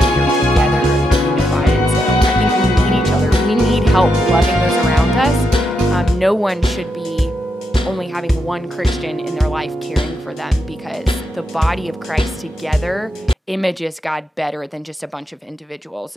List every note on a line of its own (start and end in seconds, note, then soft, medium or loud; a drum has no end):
0.00 1.10 C#3 medium
0.00 1.64 C#3 medium
0.00 1.34 G#3 medium
0.00 1.64 B3 medium
0.00 1.11 C#4 medium
0.00 1.35 C#4 medium
0.00 1.11 F4 medium
0.00 1.34 F4 medium
0.00 1.64 F4 medium
0.00 1.29 G#4 loud
0.00 1.11 B4 loud
0.00 1.35 C#5 loud
0.00 1.29 G#5 loud
0.00 muted clean electric guitar stroke soft
0.00 kick loud
0.00 snare medium
0.00 closed hi-hat medium
0.00 tambourine loud
0.14 0.25 C#2 medium
0.14 muted clean electric guitar stroke soft
0.27 0.47 C#4 medium
0.27 0.41 F4 medium
0.27 0.40 B4 medium
0.27 open hi-hat medium
0.27 tambourine medium
0.41 0.57 B1 medium
0.41 muted clean electric guitar stroke soft
0.41 closed hi-hat medium
0.41 tambourine soft
0.55 0.77 C#2 loud
0.55 muted clean electric guitar stroke soft
0.55 kick loud
0.55 closed hi-hat medium
0.55 tambourine medium
0.69 muted clean electric guitar stroke soft
0.69 tambourine soft
0.82 1.04 C#2 loud
0.82 1.03 C#4 medium
0.82 0.97 F4 medium
0.82 0.96 B4 medium
0.82 open hi-hat medium
0.82 tambourine soft
0.97 muted clean electric guitar stroke soft
0.97 closed hi-hat soft
1.10 1.31 C#3 loud
1.10 1.31 C#4 medium
1.10 1.31 F4 medium
1.10 1.31 B4 loud
1.10 kick loud
1.10 snare loud
1.10 closed hi-hat medium
1.10 tambourine loud
1.25 muted clean electric guitar stroke soft
1.38 1.59 G1 loud
1.38 1.59 C#3 medium
1.38 1.46 B3 medium
1.38 1.58 C#4 medium
1.38 1.59 C#4 medium
1.38 1.52 F4 medium
1.38 1.59 F4 medium
1.38 1.51 B4 medium
1.38 1.46 B4 medium
1.38 1.59 B4 medium
1.38 open hi-hat medium
1.38 tambourine medium
1.45 1.52 C#4 medium
1.45 1.52 C#5 medium
1.52 1.59 D#4 medium
1.52 1.60 D#5 medium
1.52 muted clean electric guitar stroke soft
1.52 closed hi-hat soft
1.61 1.67 F4 medium
1.61 1.67 F5 medium
1.65 1.97 G#1 loud
1.65 3.55 F#3 medium
1.65 2.47 G#3 loud
1.65 5.91 G#3 medium
1.65 1.85 B3 medium
1.65 3.55 B3 medium
1.65 5.91 B3 medium
1.65 3.55 D#4 medium
1.65 1.79 F#4 medium
1.65 3.55 F#4 loud
1.65 2.47 F#4 medium
1.65 3.85 F#4 medium
1.65 5.91 G#4 medium
1.65 2.47 A#4 medium
1.65 1.78 A#4 medium
1.65 3.55 B4 loud
1.65 2.48 B4 loud
1.65 3.55 F#5 loud
1.65 kick loud
1.65 closed hi-hat medium
1.65 tambourine medium
1.79 muted clean electric guitar stroke soft
1.92 muted clean electric guitar stroke soft
1.92 open hi-hat medium
1.92 tambourine medium
2.06 2.18 B1 medium
2.06 2.19 B3 medium
2.06 2.19 F#4 medium
2.06 2.20 A#4 medium
2.06 closed hi-hat soft
2.20 muted clean electric guitar stroke soft
2.20 kick loud
2.20 snare loud
2.20 closed hi-hat medium
2.20 tambourine loud
2.35 2.46 G#1 medium
2.35 muted clean electric guitar stroke soft
2.47 2.68 B3 medium
2.47 2.61 F#4 medium
2.47 2.60 A#4 medium
2.47 open hi-hat medium
2.47 tambourine soft
2.61 2.74 B1 medium
2.61 muted clean electric guitar stroke soft
2.61 closed hi-hat medium
2.76 2.97 B1 loud
2.76 muted clean electric guitar stroke soft
2.76 kick loud
2.76 closed hi-hat medium
2.76 tambourine medium
2.90 3.02 B3 medium
2.90 3.03 F#4 medium
2.90 3.03 A#4 medium
3.03 3.26 F#1 loud
3.03 3.23 B3 medium
3.03 3.17 F#4 medium
3.03 3.16 A#4 medium
3.03 open hi-hat medium
3.03 tambourine medium
3.17 muted clean electric guitar stroke soft
3.17 closed hi-hat soft
3.31 3.52 G#3 medium
3.31 3.52 F#4 medium
3.31 3.52 A#4 medium
3.31 3.52 B4 loud
3.31 kick loud
3.31 snare loud
3.31 closed hi-hat medium
3.31 tambourine loud
3.45 muted clean electric guitar stroke soft
3.58 3.80 G1 loud
3.58 3.79 G#3 medium
3.58 3.78 B3 medium
3.58 3.79 F#4 medium
3.58 3.72 F#4 medium
3.58 3.71 A#4 medium
3.58 3.80 A#4 medium
3.58 3.80 B4 medium
3.58 open hi-hat medium
3.58 tambourine medium
3.72 muted clean electric guitar stroke medium
3.72 closed hi-hat soft
3.85 4.18 G#1 loud
3.85 5.76 F3 medium
3.85 4.68 G#3 loud
3.85 5.76 A#3 medium
3.85 4.06 B3 medium
3.85 5.76 D#4 medium
3.85 4.00 F4 medium
3.85 4.68 F4 medium
3.85 5.91 F4 medium
3.85 5.77 F4 loud
3.85 5.76 A#4 loud
3.85 3.99 A#4 medium
3.85 4.68 A#4 medium
3.85 4.68 B4 loud
3.85 5.77 F5 loud
3.85 kick loud
3.85 closed hi-hat medium
3.85 tambourine medium
4.00 muted clean electric guitar stroke soft
4.00 tambourine soft
4.14 muted clean electric guitar stroke medium
4.14 open hi-hat medium
4.14 tambourine medium
4.26 4.39 B1 medium
4.26 4.39 B3 medium
4.26 4.40 F4 medium
4.26 4.41 A#4 medium
4.26 closed hi-hat soft
4.42 kick loud
4.42 snare medium
4.42 closed hi-hat medium
4.42 tambourine loud
4.55 4.66 G#1 medium
4.55 muted clean electric guitar stroke soft
4.68 4.89 B3 medium
4.68 4.81 F4 medium
4.68 4.80 A#4 loud
4.68 open hi-hat medium
4.68 tambourine medium
4.81 4.94 B1 loud
4.81 muted clean electric guitar stroke soft
4.81 closed hi-hat medium
4.81 tambourine soft
4.95 5.18 B1 loud
4.95 muted clean electric guitar stroke soft
4.95 kick loud
4.95 closed hi-hat medium
4.95 tambourine medium
5.09 5.22 B3 medium
5.09 5.23 F4 medium
5.09 5.24 A#4 medium
5.24 5.46 G#1 loud
5.24 5.44 B3 medium
5.24 5.37 F4 medium
5.24 5.36 A#4 medium
5.24 open hi-hat medium
5.24 tambourine soft
5.38 muted clean electric guitar stroke soft
5.38 closed hi-hat soft
5.51 5.72 G#3 medium
5.51 5.73 F4 medium
5.51 5.73 A#4 medium
5.51 5.73 B4 loud
5.51 kick loud
5.51 snare loud
5.51 closed hi-hat medium
5.51 tambourine loud
5.66 muted clean electric guitar stroke soft
5.79 6.01 G1 medium
5.79 6.00 G#3 medium
5.79 5.99 B3 medium
5.79 5.93 F4 medium
5.79 6.00 F4 medium
5.79 6.01 A#4 medium
5.79 5.92 A#4 medium
5.79 6.01 B4 medium
5.79 open hi-hat medium
5.79 tambourine medium
5.93 muted clean electric guitar stroke soft
5.93 closed hi-hat soft
6.07 8.00 G#2 medium
6.07 8.01 F#3 medium
6.07 8.00 A#4 medium
6.07 8.00 B4 medium
6.07 kick medium
6.07 closed hi-hat medium
6.49 closed hi-hat soft
6.63 kick medium
6.63 snare medium
6.63 closed hi-hat medium
7.05 closed hi-hat soft
7.18 kick medium
7.18 closed hi-hat medium
7.61 closed hi-hat soft
7.74 kick medium
7.74 snare medium
7.74 closed hi-hat medium
8.02 10.50 C#3 medium
8.02 12.70 B3 medium
8.02 10.49 F4 medium
8.15 closed hi-hat soft
8.29 kick loud
8.29 closed hi-hat medium
8.71 closed hi-hat soft
8.85 kick medium
8.85 snare medium
8.85 closed hi-hat medium
9.27 closed hi-hat soft
9.40 kick loud
9.40 closed hi-hat soft
9.83 closed hi-hat soft
9.96 kick medium
9.96 snare medium
9.96 closed hi-hat medium
10.36 closed hi-hat soft
10.51 12.72 G#2 medium
10.51 12.72 F#3 medium
10.51 12.72 A#4 medium
10.51 kick loud
10.51 closed hi-hat medium
10.93 closed hi-hat soft
11.06 kick loud
11.06 snare loud
11.06 closed hi-hat medium
11.49 closed hi-hat soft
11.61 kick loud
11.61 closed hi-hat medium
12.04 closed hi-hat soft
12.17 kick loud
12.17 snare loud
12.17 closed hi-hat medium
12.57 closed hi-hat soft
12.72 13.33 F#2 medium
12.72 13.33 F3 medium
12.72 13.33 A#3 medium
12.72 13.33 G#4 medium
12.72 kick loud
12.72 closed hi-hat medium
13.15 closed hi-hat soft
13.28 kick loud
13.28 snare medium
13.28 closed hi-hat medium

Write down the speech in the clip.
We are together and unified. And so I think we need each other. We need help loving those around us. Um, no one should be only having one Christian in their life caring for them because the body of Christ together images God better than just a bunch of individuals.